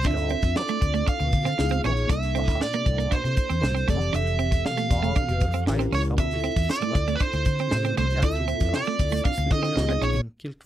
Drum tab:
HH |xxxx-xxxxxxx-xxx|xxxx-xxxxxxx-xxx|xxxx-xxxxxxx-xox|xxxx-xxxxxxx-xxx|
SD |-o-oo-------o---|-o-oo-------o---|---oooo-----o---|-o-oo-------o---|
BD |o--o--o-o-o-----|o--o--o-o-o---o-|---o--o-o-o-----|o--o--o-o-o-----|

HH |xxxx-xxxxxxx-xxx|
SD |---oooo-----o---|
BD |o--o--o-o-o-----|